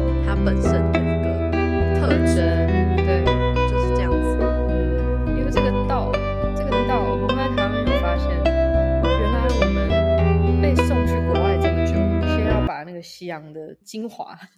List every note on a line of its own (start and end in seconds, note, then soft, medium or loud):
0.00 0.61 C2 loud
0.00 0.71 C3 medium
0.00 0.67 C4 medium
0.00 0.66 E4 medium
0.00 1.52 E4 medium
0.00 0.62 C5 medium
0.00 0.67 D5 loud
0.08 0.72 D4 medium
0.36 2.67 G3 medium
0.64 0.92 E2 medium
0.64 1.77 E2 loud
0.64 1.58 B3 medium
0.64 1.58 G4 medium
0.64 1.59 E5 loud
0.93 3.24 E2 medium
0.93 1.53 E4 medium
1.23 1.81 B3 medium
1.52 2.09 E4 medium
1.52 2.06 G4 medium
1.80 3.21 E2 loud
1.80 2.38 B3 medium
2.07 2.84 B3 medium
2.07 3.32 E4 medium
2.07 2.68 E4 medium
2.07 2.84 G4 medium
2.07 2.85 E5 medium
2.39 2.96 B3 medium
2.68 3.32 G3 medium
2.68 2.97 F#4 medium
2.97 3.54 B3 medium
2.97 3.24 G4 medium
3.24 4.07 B1 medium
3.24 5.56 B2 medium
3.24 4.00 B3 medium
3.24 4.00 F#4 medium
3.24 3.53 B4 loud
3.24 4.01 D#5 medium
3.54 4.10 D#4 medium
3.54 5.24 B4 loud
3.83 4.39 F#4 medium
4.11 5.23 B1 medium
4.11 4.67 D#4 medium
4.39 5.15 B3 medium
4.39 5.63 F#4 medium
4.39 5.16 F#4 medium
4.39 5.16 D#5 loud
4.69 5.25 D#4 medium
4.98 7.29 B3 medium
5.26 5.53 F#1 medium
5.26 5.62 D#4 medium
5.54 6.38 G1 loud
5.54 7.87 G2 medium
5.54 6.31 B3 medium
5.54 6.31 G4 medium
5.54 6.14 B4 medium
5.54 6.32 D5 medium
5.84 6.41 D4 medium
6.13 6.71 G4 medium
6.13 6.72 D5 medium
6.42 7.83 G1 medium
6.42 7.00 D4 medium
6.70 6.78 A#3 medium
6.70 7.47 G4 medium
6.70 8.44 G4 medium
6.70 7.25 B4 medium
6.70 7.47 D5 medium
6.76 7.49 B3 medium
7.00 7.57 D4 medium
7.29 7.94 B3 medium
7.29 7.56 C5 medium
7.58 7.94 D4 medium
7.58 7.85 D5 medium
7.85 8.70 C2 loud
7.85 9.96 C3 medium
7.85 8.62 C4 medium
7.85 8.62 E4 medium
7.85 8.45 D5 loud
7.85 8.63 D5 medium
8.16 8.73 D4 medium
8.45 9.03 E4 medium
8.45 9.04 E5 loud
8.74 9.85 C2 loud
8.74 9.32 D4 medium
9.01 9.77 C4 medium
9.01 9.78 E4 medium
9.01 10.76 E4 medium
9.01 9.47 C5 loud
9.01 9.78 D5 medium
9.32 9.49 C4 medium
9.47 9.96 D4 medium
9.47 9.62 B4 loud
9.60 11.92 G3 medium
9.60 9.88 D5 loud
9.88 11.01 E2 loud
9.88 10.17 E2 medium
9.88 10.82 B3 medium
9.88 10.83 G4 medium
9.88 10.19 E5 medium
9.88 10.83 E5 medium
10.18 12.49 E2 medium
10.18 10.72 G4 loud
10.47 11.04 B3 medium
10.76 11.34 E4 medium
10.76 11.35 B4 medium
11.05 12.45 E2 loud
11.05 11.62 B3 medium
11.32 12.08 B3 medium
11.32 12.09 G4 medium
11.32 11.64 G4 medium
11.32 12.09 E5 medium
11.62 12.20 B3 medium
11.62 12.22 E4 medium
11.92 12.57 G3 medium
12.21 12.67 B3 medium
12.21 12.67 D#4 medium
12.48 12.67 B1 loud
12.48 12.67 B2 medium
12.48 12.67 B3 medium
12.48 12.67 F#4 medium
12.48 12.57 D5 medium
12.56 12.67 D#5 medium